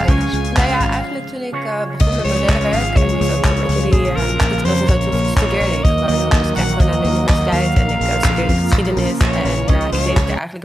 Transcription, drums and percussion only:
0.08 kick, closed hi-hat
0.21 closed hi-hat
0.33 closed hi-hat
0.45 closed hi-hat
0.57 kick, clap, closed hi-hat
0.68 closed hi-hat
0.80 kick, closed hi-hat
0.92 closed hi-hat
2.00 kick, closed hi-hat, crash
2.12 closed hi-hat
2.25 open hi-hat
2.37 closed hi-hat
2.49 kick, clap, closed hi-hat
2.61 closed hi-hat
2.73 open hi-hat
2.85 closed hi-hat
2.96 kick, closed hi-hat
3.09 closed hi-hat
3.21 open hi-hat
3.33 closed hi-hat
3.44 kick, clap, closed hi-hat
3.56 closed hi-hat
3.69 open hi-hat
3.81 closed hi-hat
3.92 kick, closed hi-hat
4.05 closed hi-hat
4.17 open hi-hat
4.29 closed hi-hat
4.41 kick, clap, closed hi-hat
4.53 closed hi-hat
4.65 open hi-hat
4.77 closed hi-hat
4.88 kick, closed hi-hat
5.01 closed hi-hat
5.12 open hi-hat
5.25 closed hi-hat
5.37 kick, clap, closed hi-hat
5.49 closed hi-hat
5.60 open hi-hat
5.73 closed hi-hat
5.85 kick, closed hi-hat
5.98 closed hi-hat
6.09 open hi-hat
6.20 closed hi-hat
6.32 kick, clap, closed hi-hat
6.44 closed hi-hat
6.57 open hi-hat
6.69 closed hi-hat
6.80 kick, closed hi-hat
6.93 closed hi-hat
7.05 open hi-hat
7.16 closed hi-hat
7.29 kick, clap, closed hi-hat
7.41 closed hi-hat
7.52 open hi-hat
7.65 closed hi-hat
7.76 kick, closed hi-hat
7.89 closed hi-hat
8.01 open hi-hat
8.12 closed hi-hat
8.24 kick, clap, closed hi-hat
8.37 closed hi-hat
8.49 kick, open hi-hat
8.61 closed hi-hat
8.72 kick, clap, closed hi-hat
8.85 closed hi-hat
8.97 open hi-hat
9.09 closed hi-hat
9.20 kick, clap, closed hi-hat
9.33 closed hi-hat
9.45 open hi-hat
9.56 closed hi-hat
9.68 kick, closed hi-hat
9.81 closed hi-hat
9.92 open hi-hat
10.05 closed hi-hat
10.17 kick, clap, closed hi-hat
10.28 closed hi-hat

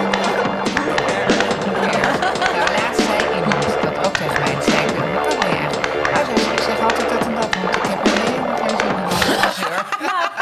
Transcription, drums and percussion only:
0.14 finger snap
0.24 closed hi-hat
0.45 kick
0.66 kick, snare, closed hi-hat
0.77 finger snap
0.98 finger snap
1.08 kick, open hi-hat
1.30 snare
1.40 finger snap
1.51 kick, closed hi-hat
1.62 kick, closed hi-hat
1.93 closed hi-hat
2.04 finger snap
2.14 kick
2.35 kick, closed hi-hat
2.46 finger snap
2.67 finger snap
2.78 kick, open hi-hat
2.99 snare
3.20 finger snap, closed hi-hat
3.52 finger snap
3.62 closed hi-hat
3.83 kick
4.04 kick, closed hi-hat
4.15 finger snap
4.36 finger snap
4.47 kick, open hi-hat
4.68 snare
4.78 finger snap
4.89 kick, closed hi-hat
5.00 kick
5.31 closed hi-hat
5.42 finger snap
5.52 kick
5.73 kick, closed hi-hat
5.84 finger snap
6.05 finger snap
6.16 kick, open hi-hat
6.37 snare
6.58 finger snap, closed hi-hat
6.90 finger snap
7.00 closed hi-hat
7.21 kick
7.42 kick, closed hi-hat
7.53 finger snap
7.74 finger snap
7.85 kick, open hi-hat
8.06 snare
8.17 finger snap
8.27 kick, closed hi-hat
8.38 kick
8.69 closed hi-hat
8.80 finger snap
8.90 kick
9.11 kick, closed hi-hat
9.22 finger snap
9.43 finger snap

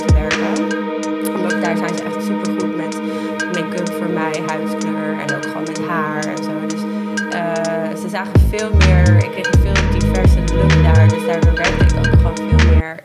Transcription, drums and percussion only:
0.09 kick, closed hi-hat
0.32 clap
0.56 closed hi-hat
0.71 closed hi-hat, claves
1.03 closed hi-hat
1.50 closed hi-hat, claves
1.65 closed hi-hat, claves
1.89 closed hi-hat
1.98 closed hi-hat
2.45 closed hi-hat
2.60 closed hi-hat
2.92 closed hi-hat
3.40 closed hi-hat, claves
3.54 closed hi-hat, claves
3.78 closed hi-hat
3.87 closed hi-hat
4.34 closed hi-hat
4.49 closed hi-hat
4.81 closed hi-hat
5.29 closed hi-hat, claves
5.43 closed hi-hat, claves
5.67 closed hi-hat
5.75 closed hi-hat
6.23 closed hi-hat
6.37 closed hi-hat
6.70 closed hi-hat
7.17 closed hi-hat, claves
7.32 closed hi-hat, claves
7.56 closed hi-hat
7.65 closed hi-hat
8.35 kick
8.59 closed hi-hat
8.82 clap
9.06 closed hi-hat
9.21 closed hi-hat
9.44 closed hi-hat, claves
9.53 kick, closed hi-hat
9.77 clap
10.01 closed hi-hat
10.15 closed hi-hat
10.24 kick
10.48 closed hi-hat
10.71 clap
10.95 closed hi-hat, claves
11.10 closed hi-hat
11.33 closed hi-hat
11.42 kick, closed hi-hat
11.57 claves
11.66 clap
11.80 kick, claves
11.89 closed hi-hat
12.04 closed hi-hat, claves
12.13 kick
12.37 closed hi-hat
12.60 clap

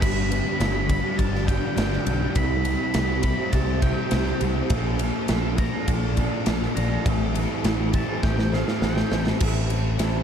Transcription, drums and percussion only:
0.02 kick, crash
0.32 ride
0.61 snare, ride
0.89 kick, ride
1.19 kick, ride
1.35 snare
1.48 kick, ride
1.77 snare, ride
1.93 snare
2.07 ride
2.35 kick, ride
2.65 ride
2.94 snare, ride
3.23 kick, ride
3.53 kick, ride
3.82 kick, ride
4.11 snare, ride
4.26 snare
4.41 ride
4.70 kick, ride
4.99 ride
5.28 snare, ride
5.58 kick, ride
5.88 kick, ride
6.17 kick, ride
6.46 snare, ride
6.62 snare
6.77 ride
7.06 kick, ride
7.35 ride
7.64 snare, ride
7.93 kick, ride
8.23 kick, snare
8.39 snare
8.53 snare
8.68 snare
8.82 snare
8.97 snare
9.12 snare
9.27 snare
9.40 kick, crash
9.70 ride
9.99 snare, ride

